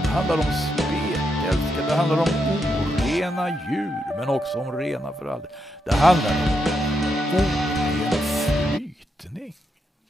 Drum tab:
CC |----------------|x---------------|x-x-x-x-x-x-x-x-|
RD |x-x-x-x-x-x-x-x-|----------------|----------------|
SD |----o-----o-o---|----------------|---oo-------o---|
BD |o-o-----o-------|o---------------|o--o----o-----o-|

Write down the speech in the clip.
Det handlar om spetälska, det handlar om orena djur, men också om rena för all Det handlar om oren flytning.